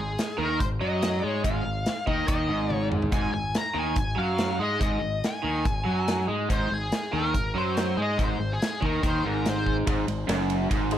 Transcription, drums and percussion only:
0.18 snare, closed hi-hat
0.60 kick, closed hi-hat
1.02 snare, closed hi-hat
1.44 kick, closed hi-hat
1.86 snare, closed hi-hat
2.07 kick
2.28 kick, closed hi-hat
2.70 high tom
2.92 mid tom
3.02 floor tom
3.12 kick, closed hi-hat
3.55 snare, closed hi-hat
3.96 kick, closed hi-hat
4.38 snare, closed hi-hat
4.81 kick, closed hi-hat
5.24 snare, closed hi-hat
5.65 kick, closed hi-hat
6.08 snare, closed hi-hat
6.50 kick, closed hi-hat
6.92 snare, closed hi-hat
7.34 kick, closed hi-hat
7.77 snare, closed hi-hat
8.19 kick, closed hi-hat
8.62 snare, closed hi-hat
8.82 kick
9.03 kick, closed hi-hat
9.46 snare, closed hi-hat
9.66 kick
9.87 kick, ride
10.08 ride
10.29 snare, ride
10.50 ride
10.71 kick, ride
10.91 ride

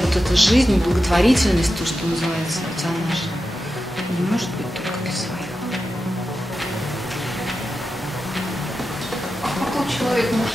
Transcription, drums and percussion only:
0.03 kick, snare, closed hi-hat, ride, tambourine
0.14 snare, tambourine
0.25 cross-stick, open hi-hat, tambourine
0.36 closed hi-hat, tambourine
0.47 kick, snare, clap, closed hi-hat, ride, tambourine
0.58 tambourine
0.69 closed hi-hat, open hi-hat, tambourine
0.80 closed hi-hat, tambourine
0.91 kick, closed hi-hat, ride, tambourine
1.02 open hi-hat, tambourine
1.13 cross-stick, clap, closed hi-hat, open hi-hat, tambourine
1.24 cross-stick, closed hi-hat, tambourine
1.35 kick, snare, clap, closed hi-hat, ride, tambourine
1.46 cross-stick, snare, closed hi-hat, tambourine
1.56 snare, closed hi-hat, open hi-hat, tambourine
1.68 closed hi-hat, tambourine
1.79 crash
2.22 clap
3.10 clap
3.98 clap
4.85 clap
5.73 clap
6.60 clap
7.48 clap
8.36 clap
8.79 kick, snare, closed hi-hat, tambourine
8.90 cross-stick, snare, tambourine
9.01 closed hi-hat, open hi-hat, tambourine
9.12 cross-stick, snare, closed hi-hat, tambourine
9.23 kick, snare, closed hi-hat, tambourine
9.34 snare, tambourine
9.45 cross-stick, snare, open hi-hat, tambourine
9.56 closed hi-hat, tambourine
9.67 kick, cross-stick, snare, closed hi-hat, tambourine
9.78 snare, tambourine
9.88 closed hi-hat, open hi-hat, tambourine
10.00 cross-stick, snare, closed hi-hat, tambourine
10.10 kick, snare, closed hi-hat, tambourine
10.21 cross-stick, snare, tambourine
10.33 snare, closed hi-hat, open hi-hat, tambourine
10.44 snare, closed hi-hat, tambourine

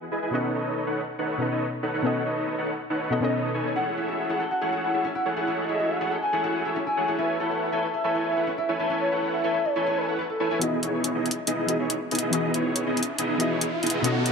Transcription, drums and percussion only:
10.61 closed hi-hat
10.83 closed hi-hat
11.04 closed hi-hat
11.26 closed hi-hat
11.31 closed hi-hat
11.47 closed hi-hat
11.69 closed hi-hat
11.90 closed hi-hat
12.11 closed hi-hat
12.15 closed hi-hat
12.19 closed hi-hat
12.33 closed hi-hat
12.54 closed hi-hat
12.76 closed hi-hat
12.97 closed hi-hat
13.03 closed hi-hat
13.18 closed hi-hat
13.40 closed hi-hat
13.61 closed hi-hat
13.83 closed hi-hat
13.87 closed hi-hat
13.90 closed hi-hat
14.04 closed hi-hat
14.26 closed hi-hat

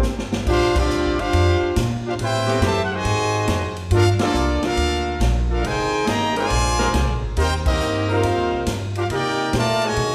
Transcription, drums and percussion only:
0.03 snare, hi-hat pedal
0.18 snare
0.32 snare
0.47 kick, crash
0.75 kick, crash
0.90 hi-hat pedal
1.19 ride
1.33 ride
1.76 snare, hi-hat pedal, ride
2.19 ride
2.33 snare
2.48 snare
2.62 snare, hi-hat pedal, ride
3.05 ride
3.48 snare, hi-hat pedal, ride
3.76 ride
3.91 ride
4.19 snare, ride
4.34 hi-hat pedal
4.63 snare, ride
4.77 ride
5.21 snare, hi-hat pedal, ride
5.64 ride
6.07 snare, hi-hat pedal, ride
6.36 ride
6.50 ride
6.79 snare
6.94 snare, hi-hat pedal, ride
7.37 ride
7.66 kick, crash
7.80 hi-hat pedal
8.23 ride
8.66 snare, hi-hat pedal, ride
8.95 ride
9.10 ride
9.53 snare, hi-hat pedal, ride
9.82 ride
9.96 ride

